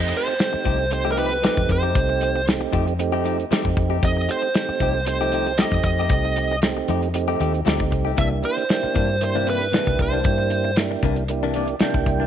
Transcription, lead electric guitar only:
0.00 0.15 D#5 loud
0.17 0.89 C5 medium
0.93 1.11 C5 medium
1.12 1.18 A#4 medium
1.19 1.72 B4 medium
1.72 2.45 C5 medium
4.05 4.31 D#5 loud
4.31 5.04 C5 medium
5.08 5.61 C5 medium
5.58 5.83 D#5 loud
5.84 6.58 D#5 medium
8.19 8.26 E5 loud
8.45 9.23 C5 medium
9.24 9.49 C5 medium
9.50 10.02 B4 medium
10.02 10.75 C5 medium

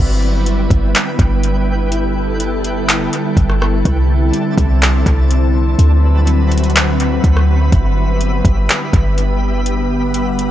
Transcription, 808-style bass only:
0.00 0.68 G1 loud
0.70 0.94 G1 loud
1.19 3.09 G1 loud
3.37 3.83 G1 loud
3.85 4.32 C2 loud
4.58 5.04 C2 loud
5.06 5.76 C2 loud
5.79 7.20 D2 loud
7.24 7.70 D2 loud
7.72 8.42 G1 loud
8.45 8.68 G1 loud
8.93 10.51 G1 loud

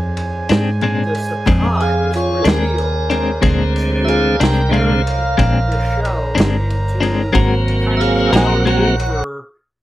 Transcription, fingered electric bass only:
0.00 0.47 F2 medium
0.50 1.45 G#2 medium
1.48 2.43 F2 medium
2.46 3.41 D#2 medium
3.43 4.38 D2 medium
4.41 5.36 C2 loud
5.39 6.34 A#1 medium
6.37 7.32 G1 medium
7.35 8.30 G#1 medium
8.33 9.24 A#1 loud

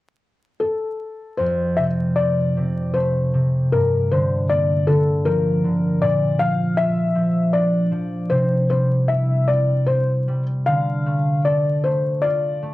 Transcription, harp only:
1.39 3.78 F2 medium
1.78 2.56 C3 soft
2.17 5.17 C4 soft
2.57 3.33 C3 soft
2.95 4.56 A3 soft
3.34 3.78 C3 soft
3.72 6.07 G2 medium
4.11 4.87 D3 medium
4.50 7.72 A#3 medium
4.88 5.63 D3 soft
5.26 5.69 F3 soft
5.64 6.07 D3 soft
6.01 8.37 A#2 medium
6.39 7.14 F3 soft
6.77 9.15 F4 soft
7.15 7.90 F3 soft
7.53 10.33 D4 soft
7.91 8.37 F3 soft
8.31 10.72 C3 medium
8.70 9.47 G3 soft
9.09 11.70 E4 medium
9.48 10.27 G3 soft
9.88 12.73 C4 soft
10.28 10.72 G3 soft
10.67 12.73 D3 medium
11.06 11.84 A3 soft
11.46 12.73 A4 soft
11.85 12.62 A3 soft
12.24 12.73 F4 soft
12.62 12.73 A3 soft

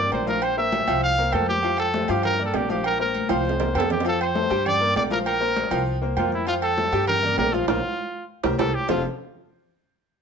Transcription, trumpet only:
0.00 0.11 D5 loud
0.13 0.27 C5 medium
0.28 0.45 A#4 loud
0.43 0.57 C5 loud
0.58 1.00 E5 loud
1.03 1.35 F5 loud
1.34 1.48 A4 loud
1.49 1.76 G4 loud
1.79 2.11 A4 loud
2.10 2.24 G4 medium
2.25 2.43 A#4 loud
2.45 2.57 A4 medium
2.56 2.70 G4 medium
2.71 2.84 G4 medium
2.86 2.99 A#4 loud
3.01 3.28 A#4 medium
3.31 3.72 C5 medium
3.77 3.90 A4 medium
3.91 4.05 G4 medium
4.07 4.20 A4 loud
4.22 4.68 C5 loud
4.67 4.96 D5 loud
4.97 5.03 D5 loud
5.12 5.19 A#4 loud
5.27 5.83 A#4 loud
6.18 6.32 F4 medium
6.34 6.47 E4 medium
6.48 6.54 F4 loud
6.63 7.05 A4 loud
7.08 7.36 A#4 loud
7.38 7.55 A#4 loud
7.53 7.68 F4 loud
7.68 8.25 F4 loud
8.59 8.76 A4 loud
8.74 8.89 G4 loud
8.90 9.03 F4 medium

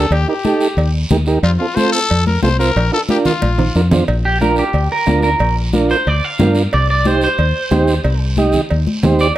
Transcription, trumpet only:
0.00 0.14 A4 medium
0.12 0.28 G4 medium
0.29 0.91 G4 medium
1.43 1.51 F4 medium
1.58 1.77 F4 medium
1.75 1.91 C5 loud
1.92 2.23 A4 loud
2.27 2.42 A#4 medium
2.43 2.58 C5 loud
2.59 2.90 A#4 loud
2.93 3.01 A4 loud
3.10 3.17 G4 medium
3.25 3.88 F4 medium

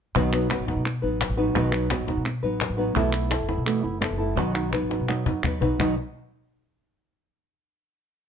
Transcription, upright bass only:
0.15 0.52 B1 medium
0.59 0.74 A1 medium
0.76 0.99 B2 medium
1.03 1.25 A1 medium
1.29 1.51 A1 medium
1.56 1.93 B1 loud
2.00 2.14 A1 medium
2.17 2.39 B2 medium
2.43 2.65 A1 medium
2.70 2.92 A1 medium
2.96 3.33 B1 medium
3.40 3.55 F#1 medium
3.58 3.80 B2 medium
3.84 4.06 F#1 medium
4.11 4.33 F#1 medium
4.37 4.75 B1 medium
4.82 4.97 A1 medium
5.00 5.22 B2 medium
5.26 5.42 F#2 medium
5.44 5.60 D#2 medium
5.61 5.77 B1 medium
5.79 5.95 B1 medium

